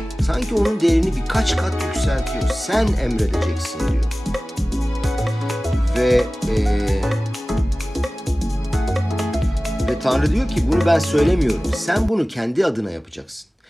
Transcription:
Already playing: fm bass F#1, analog synth pad A3 C#4 E4 G#4, string section A3 E4 G#5
0.11 closed hi-hat
0.19 fm bass E1, analog synth pad B3 D#4 F#4 G#4, string section D#4, kick, shaker
0.34 closed hi-hat
0.41 string section G#4, finger snap, open hi-hat, shaker
0.57 fm bass B1, closed hi-hat, shaker
0.65 cross-stick, shaker
0.80 closed hi-hat
0.84 fm bass B1, string section F#5, kick, shaker
0.88 open hi-hat
1.03 fm bass E1, closed hi-hat, shaker
1.12 shaker
1.26 closed hi-hat
1.34 grand piano D#4 F#4 G#4, digital synth lead F#5, kick, open hi-hat, shaker
1.49 fm bass E2, digital synth lead F#5, closed hi-hat, shaker
1.58 cross-stick, shaker
1.72 grand piano D#4 F#4 G#4, closed hi-hat
1.80 grand piano D#4 F#4 G#4, finger snap, open hi-hat, shaker
1.95 fm bass B1, digital synth lead E5, closed hi-hat, shaker
2.03 fm bass E1, kick, shaker
2.18 closed hi-hat
2.27 digital synth lead E5, finger snap, open hi-hat, shaker
2.41 fm bass B1, kick, closed hi-hat, shaker
2.50 cross-stick, shaker
2.65 closed hi-hat
2.72 fm bass B1, open hi-hat, shaker
2.87 fm bass E1, kick, closed hi-hat, shaker
2.96 shaker
3.11 closed hi-hat
3.19 kick, open hi-hat, shaker
3.33 fm bass E2, grand piano D#4 F#4 G#4, closed hi-hat, shaker
3.42 digital synth lead C#5, cross-stick, shaker
3.57 digital synth lead C#5, closed hi-hat
3.65 analog synth pad E3 B3 C#4, string section C#4, digital synth lead C#5, finger snap, open hi-hat, shaker
3.77 fm bass A1, grand piano C#4 G#4 B4, string section B4, closed hi-hat, shaker
3.88 fm bass A1, kick
4.03 string section G#5, closed hi-hat
4.11 finger snap, open hi-hat, shaker
4.26 fm bass E1, closed hi-hat, shaker
4.34 cross-stick, shaker
4.49 closed hi-hat
4.57 fm bass E1, kick, open hi-hat, shaker
4.72 fm bass A1, closed hi-hat, shaker
4.81 shaker
4.95 closed hi-hat
5.04 grand piano C#4 G#4 B4, digital synth lead F#5, kick, open hi-hat, shaker
5.18 fm bass A2, digital synth lead F#5, closed hi-hat, shaker
5.27 cross-stick, shaker
5.41 grand piano C#4 G#4 B4, closed hi-hat
5.49 grand piano C#4 G#4 B4, analog synth pad D#4, finger snap, open hi-hat, shaker
5.64 fm bass E2, digital synth lead E5, closed hi-hat, shaker
5.73 fm bass A1, kick, shaker
5.87 closed hi-hat
5.96 digital synth lead E5, finger snap, open hi-hat, shaker
6.10 fm bass E1, kick, closed hi-hat, shaker
6.19 cross-stick, shaker
6.34 closed hi-hat
6.42 fm bass E1, open hi-hat, shaker
6.57 fm bass A1, kick, closed hi-hat, shaker
6.65 digital synth lead F#5, shaker
6.80 digital synth lead F#5, closed hi-hat
6.87 digital synth lead A5, kick, open hi-hat, shaker
7.03 fm bass A2, grand piano C#4 G#4 B4, digital synth lead A5, closed hi-hat, shaker
7.11 cross-stick, shaker
7.26 closed hi-hat
7.34 string section E3, analog synth pad A3 E4, finger snap, open hi-hat, shaker
7.49 fm bass F#1, grand piano A3 E4 G#4, closed hi-hat, shaker
7.57 fm bass F#1, kick, shaker
7.72 closed hi-hat
7.77 string section A3, shaker
7.81 finger snap, open hi-hat
7.95 fm bass C#2, closed hi-hat, shaker
8.03 cross-stick, shaker
8.18 closed hi-hat
8.27 fm bass C#2, kick, open hi-hat, shaker
8.41 fm bass F#1, closed hi-hat, shaker
8.50 shaker
8.64 closed hi-hat
8.73 grand piano A3 E4 G#4, digital synth lead F#5, kick, open hi-hat, shaker
8.87 fm bass F#2, digital synth lead F#5, closed hi-hat, shaker
8.95 cross-stick, shaker
9.10 grand piano A3 E4 G#4, closed hi-hat
9.19 grand piano A3 E4 G#4, finger snap, open hi-hat, shaker
9.33 fm bass C#2, digital synth lead E5, closed hi-hat, shaker
9.42 fm bass F#1, kick, shaker
9.57 closed hi-hat
9.65 digital synth lead E5, finger snap, open hi-hat, shaker
9.79 fm bass C#2, kick, closed hi-hat, shaker
9.88 cross-stick, shaker
10.03 closed hi-hat
10.11 fm bass C#2, open hi-hat, shaker
10.26 fm bass F#1, kick, closed hi-hat, shaker
10.35 shaker
10.49 closed hi-hat
10.57 kick, open hi-hat, shaker
10.71 fm bass F#2, grand piano A3 E4 F#4, closed hi-hat, shaker
10.80 digital synth lead C#5, cross-stick, shaker
10.95 digital synth lead C#5, closed hi-hat
11.03 digital synth lead C#5, finger snap, open hi-hat, shaker
11.18 fm bass C#2, grand piano A3 E4 G#4, closed hi-hat, shaker
11.27 fm bass F#1, kick, shaker
11.41 closed hi-hat
11.49 finger snap, open hi-hat, shaker
11.64 fm bass C#2, closed hi-hat, shaker
11.73 cross-stick, shaker
11.88 closed hi-hat
11.96 fm bass C#2, kick, open hi-hat, shaker

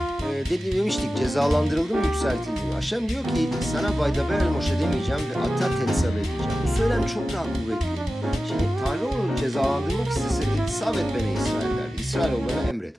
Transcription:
Already playing: trombone F4
0.08 muted upright bass stroke, ride
0.19 upright bass G2, trombone D#4, kick, ride
0.45 upright bass G#2, kick, hi-hat pedal, ride
0.61 ride
0.71 upright bass A#2, kick, ride
0.87 grand piano G#3 A#3 C4 D4 F4, trombone D4
0.98 upright bass G#2, kick, hi-hat pedal, ride
1.14 grand piano G#3 A#3 C4 D4 F4
1.24 upright bass G2, trombone C4, kick, ride
1.40 trombone A#3, snare
1.50 upright bass F2, kick, hi-hat pedal, ride
1.66 ride
1.77 upright bass D#2, kick, ride
1.93 grand piano G3 A#3 D4 D#4 F4, trombone G4, muted upright bass stroke
2.03 upright bass D2, kick, hi-hat pedal, ride
2.20 grand piano G3 A#3 D4 D#4 F4
2.30 upright bass A#1, trombone F4, kick, ride
2.46 trombone D#4
2.56 upright bass C2, kick, hi-hat pedal, ride
2.72 ride
2.82 upright bass D2, kick, ride
3.09 upright bass D2, kick, hi-hat pedal, ride
3.24 grand piano D#3 G3 A#3 B3 F4, trombone B3, ride
3.35 upright bass B1, kick, ride
3.51 grand piano D#3 G3 A#3 B3 F4, snare
3.61 upright bass A#1, trombone D#4, kick, hi-hat pedal, ride
3.77 snare, ride
3.88 upright bass C2, kick, ride
4.03 trombone D4
4.14 upright bass D2, trombone F4, kick, hi-hat pedal, ride
4.30 grand piano D#3 G3 A#3 F4 D5, trombone D#4
4.40 upright bass D#2, kick, ride
4.55 trombone D4
4.66 upright bass F2, kick, hi-hat pedal, ride
4.81 grand piano F3 G3 A#3 C#4 F4, ride
4.92 upright bass G2, trombone G4, kick, ride
5.08 kick
5.18 upright bass A#2, kick, hi-hat pedal, ride
5.34 grand piano E3 G#3 A#3 C4 G4, trombone F4, ride
5.44 upright bass C3, trombone G#4, kick, ride
5.60 trombone G4, snare
5.71 upright bass G#2, hi-hat pedal
5.86 grand piano F2 D#3 G#3 A#3 C4 F4, trombone D#4, snare
5.97 upright bass F2, kick, crash
6.24 upright bass D#2, trombone G4, kick, hi-hat pedal, ride
6.33 upright bass C2
6.39 upright bass G#1, grand piano D#3 G#3 A#3 C4 G4, ride
6.50 upright bass C2, kick, snare, ride
6.65 trombone F4, kick
6.76 upright bass G#1, trombone G#4, kick, hi-hat pedal, ride
6.92 grand piano G#3 A#3 C4 C#4 F4, trombone F4
7.02 upright bass A#1, kick, ride
7.18 grand piano G#3 A#3 C4 C#4 F4
7.29 upright bass C#2, kick, hi-hat pedal, ride
7.44 grand piano G3 A#3 C4 C#4 F4, ride
7.55 upright bass D#2, kick, ride
7.70 trombone F4
7.81 upright bass F2, trombone D#4, kick, hi-hat pedal, ride
7.96 trombone D4, ride
8.07 upright bass G#2, trombone C4, kick, ride
8.22 grand piano G#3 A#3 C4 D#4 F4, trombone C#4
8.33 upright bass A#2, trombone D#4, kick, hi-hat pedal, ride
8.48 grand piano G#3 A#3 C4 D#4 F4, trombone E4, ride
8.59 upright bass G2, trombone F4, kick, ride
8.76 trombone G4
8.85 upright bass G#2, trombone F4, kick, hi-hat pedal, ride
8.97 trombone D#4
9.04 trombone G#4
9.11 upright bass C3, kick, ride
9.28 grand piano A#3 C4 D4 D#4 F#4
9.37 upright bass A#2, kick, hi-hat pedal, ride
9.53 grand piano A3 C4 C#4 D#4 G4, ride
9.63 upright bass F2, trombone F4, kick, ride
9.80 trombone G4
9.89 upright bass C2, trombone A4, kick, hi-hat pedal, ride
10.05 trombone A#4, ride
10.15 upright bass A#1, grand piano G#3 A#3 C4 C#4 F4, trombone G#4, kick, ride
10.31 trombone F4, kick
10.41 upright bass G#1, trombone G4, kick, hi-hat pedal, ride
10.57 trombone E4, ride
10.67 upright bass A#1, trombone F4, kick, ride
10.83 trombone D#4, ride
10.93 upright bass G1, grand piano G#3 A#3 C4 C#4 F4, trombone D4, kick, hi-hat pedal, ride
11.09 trombone C#4, ride
11.19 upright bass G#1, trombone C4, kick, ride
11.35 grand piano G#3 A#3 C4 D#4 F#4, trombone C#4, snare
11.45 upright bass A1, trombone D#4, kick, hi-hat pedal, ride
11.61 trombone F#4, ride
11.71 upright bass A#1, kick
11.97 upright bass C2, kick, hi-hat pedal, ride
12.13 grand piano G#3 C4 C#4 D#4 G#4, ride
12.23 upright bass C#2, trombone C4, kick, ride
12.39 trombone C#4
12.49 upright bass D#2, grand piano G#3 C4 C#4 D#4 F4, trombone D#4, kick, hi-hat pedal, ride
12.64 trombone F4, kick

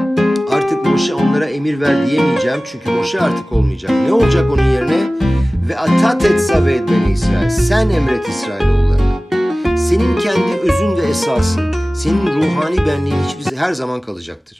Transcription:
Already playing: hollow-body jazz guitar C4
0.17 steel-string acoustic guitar F3 G3 G#3 C4, hollow-body jazz guitar G#4
0.52 hollow-body jazz guitar G4
0.84 steel-string acoustic guitar F3 G3 G#3 C4, hollow-body jazz guitar F4
1.18 steel-string acoustic guitar F3 G3 G#3 C4
1.85 steel-string acoustic guitar F3 A#3 C#4 F4, hollow-body jazz guitar C#4
2.18 steel-string acoustic guitar F3 A#3 C#4 F4, hollow-body jazz guitar A#4
2.36 hollow-body jazz guitar C5
2.54 hollow-body jazz guitar C#5
2.85 steel-string acoustic guitar F3 A#3 C#4 F4, hollow-body jazz guitar A#4
3.19 steel-string acoustic guitar F3 A#3 C#4 F4
3.53 upright bass C2
3.87 steel-string acoustic guitar G3 A#3 C4 E4, hollow-body jazz guitar C4
4.20 upright bass C2, steel-string acoustic guitar G3 A#3 C4 E4, hollow-body jazz guitar G#4
4.55 upright bass C2, hollow-body jazz guitar G4
4.81 hollow-body jazz guitar F4
4.87 steel-string acoustic guitar G3 A#3 C4 E4
4.92 hollow-body jazz guitar E4
5.20 upright bass C2, steel-string acoustic guitar G3 A#3 C4 E4
5.53 upright bass F2
5.87 steel-string acoustic guitar F3 G#3 C4 F4
5.92 hollow-body jazz guitar C4
6.19 upright bass F2, steel-string acoustic guitar F3 G#3 C4 F4
6.24 hollow-body jazz guitar G#4
6.49 hollow-body jazz guitar G4
6.54 upright bass F2, hollow-body jazz guitar F4
6.87 steel-string acoustic guitar F3 G#3 C4 F4
7.05 upright bass G1
7.21 upright bass G#1, steel-string acoustic guitar F3 G#3 C4 F4
7.41 upright bass A#1, hollow-body jazz guitar E4
7.57 upright bass A#1, hollow-body jazz guitar F4
7.92 steel-string acoustic guitar A#3 C4 C#4 F4
8.08 hollow-body jazz guitar G#4
8.25 steel-string acoustic guitar A#3 C4 C#4, hollow-body jazz guitar A#4
8.30 steel-string acoustic guitar F4
8.43 hollow-body jazz guitar C5
8.60 upright bass F#1, hollow-body jazz guitar G#4
8.98 steel-string acoustic guitar F#3 A#3 C#4 F#4
9.32 steel-string acoustic guitar F#3 A#3 C#4 F#4, hollow-body jazz guitar F#4
9.50 hollow-body jazz guitar D#4
9.65 upright bass D#2, hollow-body jazz guitar F4
9.99 steel-string acoustic guitar F#3 A#3 D#4 F4
10.17 hollow-body jazz guitar G#4
10.35 steel-string acoustic guitar F#3 A#3 D#4 F4, hollow-body jazz guitar A#4
10.52 hollow-body jazz guitar C5
10.69 upright bass F2, hollow-body jazz guitar C#5
11.03 steel-string acoustic guitar F3 A#3 C#4 F4
11.22 hollow-body jazz guitar A#4
11.35 upright bass F2, steel-string acoustic guitar F3 A3 C4 F4, hollow-body jazz guitar A4
11.58 hollow-body jazz guitar D#4
11.73 upright bass C#2, hollow-body jazz guitar F4
12.06 steel-string acoustic guitar F3 G#3 C#4 F4
12.27 hollow-body jazz guitar G#4
12.41 steel-string acoustic guitar F3 G#3 C#4 F4, hollow-body jazz guitar A#4
12.62 hollow-body jazz guitar C5
12.77 upright bass F#2, hollow-body jazz guitar G#4
13.10 steel-string acoustic guitar F#3 A#3 C#4 F#4
13.45 steel-string acoustic guitar F#3 A#3 C#4

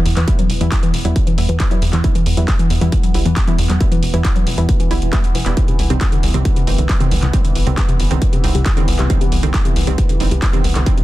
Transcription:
Already playing: synth drone E3 B3
0.06 analog synth bass E2, open hi-hat
0.17 analog synth bass E2, synth arpeggio sound E3, clap, closed hi-hat
0.28 synth stab G3 B3 E4, kick, closed hi-hat
0.39 synth arpeggio sound F#3, closed hi-hat
0.50 analog synth bass E1, open hi-hat
0.61 analog synth bass E2, synth arpeggio sound E3, synth stab G3 B3 E4, closed hi-hat
0.72 kick, clap, closed hi-hat
0.83 synth arpeggio sound E3, closed hi-hat
0.94 analog synth bass E1, open hi-hat
1.05 analog synth bass E2, synth arpeggio sound F#3, synth stab G3 B3 E4, closed hi-hat
1.16 kick, closed hi-hat
1.27 synth arpeggio sound E3, closed hi-hat
1.38 analog synth bass E2, synth stab G3 B3 E4, open hi-hat
1.49 analog synth bass E2, synth arpeggio sound E3, closed hi-hat
1.60 kick, clap, closed hi-hat
1.71 synth arpeggio sound F#3, synth stab G3 B3 E4, closed hi-hat
1.82 analog synth bass E2, open hi-hat
1.93 analog synth bass E2, synth arpeggio sound E3, clap, closed hi-hat
2.04 synth stab G3 B3 E4, kick, closed hi-hat
2.15 synth arpeggio sound E3, closed hi-hat
2.26 analog synth bass E2, open hi-hat
2.37 analog synth bass E2, synth arpeggio sound F#3, synth stab G3 B3 E4, closed hi-hat
2.48 kick, clap, closed hi-hat
2.59 synth arpeggio sound E3, closed hi-hat
2.70 analog synth bass E2, open hi-hat
2.81 analog synth bass E2, synth arpeggio sound E3, synth stab G3 B3 E4, closed hi-hat
2.92 kick, closed hi-hat
3.03 synth arpeggio sound F#3, closed hi-hat
3.14 analog synth bass B1, synth stab G3 B3 E4, open hi-hat
3.25 analog synth bass E2, synth arpeggio sound E3, closed hi-hat
3.36 kick, clap, closed hi-hat
3.48 synth arpeggio sound E3, synth stab G3 B3 E4, closed hi-hat
3.58 analog synth bass E2, open hi-hat
3.70 analog synth bass E2, synth arpeggio sound F#3, clap, closed hi-hat
3.81 synth stab G3 B3 E4, kick, closed hi-hat
3.92 synth arpeggio sound E3, closed hi-hat
4.03 analog synth bass E1, open hi-hat
4.14 analog synth bass E2, synth arpeggio sound E3, synth stab G3 B3 E4, closed hi-hat
4.25 kick, clap, closed hi-hat
4.36 synth arpeggio sound F#3, closed hi-hat
4.47 analog synth bass E1, open hi-hat
4.58 analog synth bass E2, synth arpeggio sound E3, synth stab G3 B3 E4, closed hi-hat
4.69 kick, closed hi-hat
4.80 synth arpeggio sound E3, closed hi-hat
4.91 analog synth bass B1, synth stab G3 B3 E4, synth arpeggio sound E4, open hi-hat
5.02 analog synth bass E1, closed hi-hat
5.13 synth arpeggio sound E3, synth stab G3 B3 E4, kick, clap, closed hi-hat
5.24 closed hi-hat
5.35 analog synth bass E1, synth arpeggio sound E3, open hi-hat
5.46 analog synth bass E1, synth stab G3 B3 E4, clap, closed hi-hat
5.57 synth stab D#3 G3 C4, kick, closed hi-hat
5.68 synth arpeggio sound C3, closed hi-hat
5.79 analog synth bass C2, open hi-hat
5.90 analog synth bass C2, synth arpeggio sound C3, synth stab D#3 G3 C4, closed hi-hat
6.01 kick, clap, closed hi-hat
6.12 synth arpeggio sound D3, closed hi-hat
6.23 analog synth bass C2, open hi-hat
6.34 analog synth bass C2, synth arpeggio sound C3, synth stab D#3 G3 C4, closed hi-hat
6.45 kick, closed hi-hat
6.56 synth arpeggio sound C3, closed hi-hat
6.67 analog synth bass G1, synth stab D#3 G3 C4, open hi-hat
6.78 analog synth bass C2, synth arpeggio sound D3, closed hi-hat
6.89 kick, clap, closed hi-hat
7.00 synth arpeggio sound C3, synth stab D#3 G3 C4, closed hi-hat
7.11 analog synth bass C2, open hi-hat
7.22 analog synth bass C2, synth arpeggio sound C3, clap, closed hi-hat
7.33 synth stab D#3 G3 C4, kick, closed hi-hat
7.45 synth arpeggio sound D3, closed hi-hat
7.55 analog synth bass G1, open hi-hat
7.67 analog synth bass C2, synth arpeggio sound C3, synth stab D#3 G3 C4, closed hi-hat
7.78 kick, clap, closed hi-hat
7.89 synth arpeggio sound C3, closed hi-hat
8.00 analog synth bass G1, open hi-hat
8.11 analog synth bass C2, synth arpeggio sound D3, synth stab D#3 G3 C4, closed hi-hat
8.22 kick, closed hi-hat
8.33 synth arpeggio sound C3, closed hi-hat
8.44 analog synth bass C2, synth stab D#3 G3 C4, open hi-hat
8.55 analog synth bass C2, synth arpeggio sound C3, closed hi-hat
8.66 kick, clap, closed hi-hat
8.77 synth arpeggio sound D3, synth stab D#3 G3 C4, closed hi-hat
8.88 analog synth bass C2, open hi-hat
8.99 analog synth bass C2, synth arpeggio sound C3, clap, closed hi-hat
9.10 synth stab D#3 G3 C4, kick, closed hi-hat
9.21 synth arpeggio sound C3, closed hi-hat
9.32 analog synth bass C2, open hi-hat
9.43 analog synth bass C2, synth arpeggio sound D3, synth stab D#3 G3 C4, closed hi-hat
9.54 kick, clap, closed hi-hat
9.65 synth arpeggio sound C3, closed hi-hat
9.76 analog synth bass C2, open hi-hat
9.87 analog synth bass C2, synth arpeggio sound C3, synth stab D#3 G3 C4, closed hi-hat
9.98 kick, closed hi-hat
10.09 synth arpeggio sound D3, closed hi-hat
10.20 analog synth bass G1, synth stab D#3 G3 C4, open hi-hat
10.31 analog synth bass C2, synth arpeggio sound C3, closed hi-hat
10.42 kick, clap, closed hi-hat
10.53 synth arpeggio sound C3, synth stab D#3 G3 C4, closed hi-hat
10.64 analog synth bass C2, open hi-hat
10.75 analog synth bass C2, synth arpeggio sound D3, clap, closed hi-hat
10.86 synth stab D#3 G3 C4, kick, closed hi-hat
10.97 synth arpeggio sound C3, closed hi-hat

